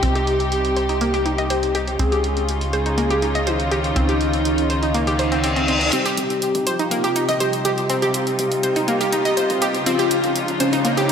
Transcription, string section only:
Already playing: C3 C4 D#4 G4
1.99 C#3 C#4 D#4 F4
5.93 C3 C4 D#4 G4
7.90 F4
9.86 C#3 G#3

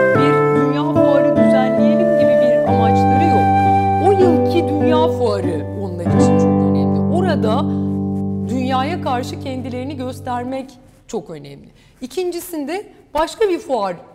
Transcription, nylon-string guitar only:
Already playing: C3 G3 E4 G4
0.15 D3
0.55 D4
0.96 E4
1.36 A3 D4 E4
1.77 A3
2.22 D4
2.67 G2
3.15 D4
3.66 G4
4.20 B3 D4 G4
4.80 B3
5.44 D4
6.05 G2
6.10 D3 G3
6.16 B3 D4
6.22 G4

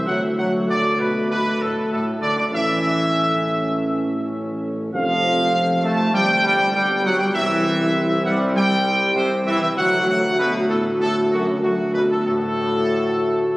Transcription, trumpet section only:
0.06 F#5
0.38 F#5
0.69 D5
0.99 B4
1.30 B4
1.61 A4
1.91 A4
2.21 D5
2.38 D5
2.53 E5
4.95 F5
5.85 A5
6.15 G5
6.45 G5
6.75 G5
7.05 F#5
7.19 G5
7.33 E5
8.24 F#5
8.55 G5
9.16 C5
9.47 E5
9.60 E5
9.76 F#5
10.08 F#5
10.39 B4
10.68 A4
11.00 A4
11.31 F#4
11.62 F#4
11.93 B4
12.10 A4
12.24 A4

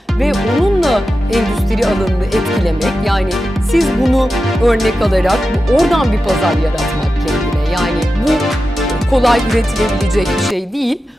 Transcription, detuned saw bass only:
0.22 G1
0.34 G1
0.47 G2
0.71 G1
0.83 G1
0.96 G1
1.21 G1
1.33 G1
1.46 G1
1.71 G1
1.82 F1
1.95 G1
2.20 G1
2.32 G1
2.45 G2
2.70 G1
2.82 G1
2.95 G1
3.19 G1
3.31 G1
3.44 G1
3.69 G1
3.81 F1
3.94 G1
4.19 G1
4.30 G1
4.43 G2
4.68 G1
4.80 G1
4.93 G1
5.18 G1
5.29 G1
5.43 G1
5.67 G1
5.79 F1
5.92 G1
6.17 G1
6.29 G1
6.42 G2
6.66 G1
6.78 G1
6.91 G1
7.16 G1
7.28 G1
7.41 G1
7.66 G1
7.77 F1
7.90 G1
8.15 G1
8.27 G1
8.40 G2
8.65 G1
8.77 G1
8.90 G1
9.14 G1
9.26 G1
9.39 G1
9.64 G1
9.76 F1
9.89 G1
10.14 G1
10.25 G1
10.38 G2

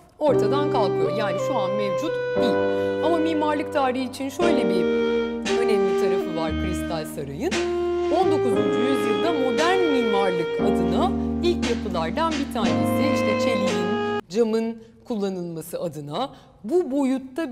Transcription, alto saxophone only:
0.34 G4
1.07 D5
1.39 C5
2.08 B4
4.43 A#4
5.49 G4
6.21 D#4
7.54 F4
8.24 G4
8.56 G#4
9.26 A#4
12.68 C5
13.70 G#4

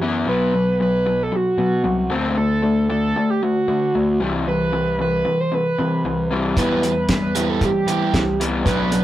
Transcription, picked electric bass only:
Already playing: F#2
0.27 B1
1.58 B2
1.84 C2
2.11 D2
3.68 D3
3.96 D2
4.22 C2
5.79 C3
6.04 C2
6.57 E2
7.86 E3
8.14 C2
8.66 B1

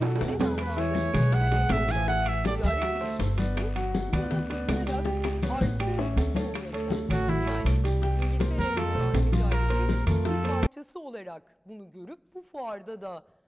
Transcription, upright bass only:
Already playing: B2
0.21 E2
1.14 B1
1.70 A1
2.63 D2
3.19 G1
4.12 D2
4.68 C#2
5.61 A1
6.16 D2
7.10 A1
7.65 C2
8.58 F2
8.95 B1
9.14 A#1
10.06 F2
10.63 A1

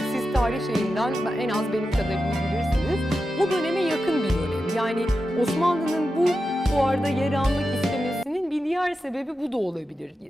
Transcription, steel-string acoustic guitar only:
Already playing: A3 D4 F#4 A4
0.34 A3 D4 F#4 A4
0.54 D4 F#4 A4
0.74 D3 A3 D4 F#4 A4
1.13 A3 D4 F#4 A4
1.53 A3 D4 F#4 A4
1.73 D4 F#4 A4
1.91 D#3 G3 C4 G4 C5
2.31 G3 C4 G4 C5
2.71 G3 C4 G4 C5
2.89 C4 G4 C5
3.10 D#3 G3 C4 G4 C5
3.49 G3 C4 G4 C5
3.89 G3 C4 G4 C5
4.10 C4 G4 C5
4.30 F3 G3 C4 G4 A4
4.69 G3 C4 G4 A4
5.07 G3 C4 G4 A4
5.28 C4 G4 A4
5.46 F3 G3 C4 G4 A4
5.87 G3 C4 G4 A4
6.25 G3 C4 G4 A4
6.46 C4 G4 A4
6.65 G3 A#3 D4 G4 A4
7.05 A#3 D4 G4 A4
7.45 A#3 D4 G4 A4
7.64 D4 G4 A4
7.84 G3 A#3 D4 G4 A4

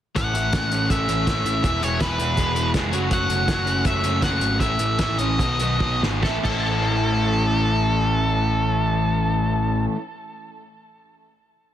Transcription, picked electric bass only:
0.17 A1
0.36 A1
0.53 A1
0.90 A1
1.09 A1
1.27 A1
1.45 A1
1.64 E1
1.83 E1
2.01 E1
2.19 E1
2.38 E1
2.74 F1
2.94 F#1
3.11 F#1
3.29 F#1
3.48 F#1
3.85 F#1
4.04 F#1
4.22 F#1
4.42 G#1
4.60 A1
4.79 A1
4.99 A1
5.19 A1
5.39 B1
5.80 B1
6.02 G#1
6.23 A1
6.45 A1

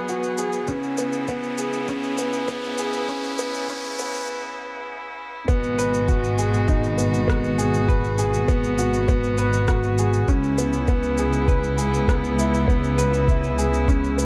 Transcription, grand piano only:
Already playing: B3 F#4 G#4 B4
0.09 F#4
0.38 G#4
0.68 C#4
0.98 B3
1.29 B3
1.58 G#4
1.89 C#4
2.18 B3
2.48 B3
2.79 G#4
3.09 C#4
3.39 B3
3.70 C#4
3.99 B3
5.48 B3
5.79 B4
6.08 F#4
6.38 G#4
6.68 D#4
6.98 B3
7.28 B3
7.58 G#4
7.88 B4
8.19 G#4
8.48 B3
8.79 F#4
9.08 B3
9.38 B4
9.69 F#4
9.99 G#4
10.28 C#4
10.58 B3
10.88 B3
11.19 G#4
11.48 B4
11.78 G#4
12.09 B3
12.38 E4
12.68 B3
12.98 B4
13.28 E4
13.58 G#4
13.88 C#4
14.18 B3

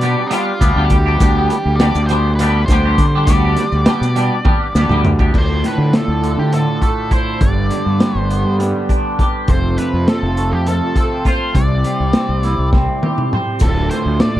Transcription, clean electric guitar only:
0.02 G3 B3 D4 G4
0.30 G3 B3 D4 G4
0.61 G3 B3 D4 G4
0.76 G3 B3 D4 G4
1.06 G3 B3 D4 G4
1.21 G3 B3 D4 G4
1.36 G3 B3 D4 G4
1.81 G3 B3 D4 G4
2.10 G3 B3 D4 G4
2.41 G3 B3 D4 G4
2.71 G3 B3 D4 G4
2.85 G3 B3 D4 G4
3.15 G3 B3 D4 G4
3.28 G3 B3 D4 G4
3.44 G3 B3 D4 G4
3.86 G3 B3 D4 G4
4.16 G3 B3 D4 G4
4.45 G3 B3 D4 G4
4.76 G3 B3 D4 G4
4.91 G3 B3 D4 G4
5.20 G3 B3 D4 G4
5.33 D2
5.64 A2
5.92 A2
6.23 D3
6.53 A2
6.82 A3
7.11 E4
7.41 G2
7.71 D3
8.00 G3
8.31 B3
8.59 G3
8.90 D4
9.21 G4
9.49 F2
9.79 C3
10.08 F3
10.38 A3
10.68 F3
10.98 C4
11.26 F4
11.54 C3
11.84 G3
12.14 C4
12.44 E4
12.74 C4
13.04 G4
13.34 C5
13.64 D2
13.94 A2
14.23 A2

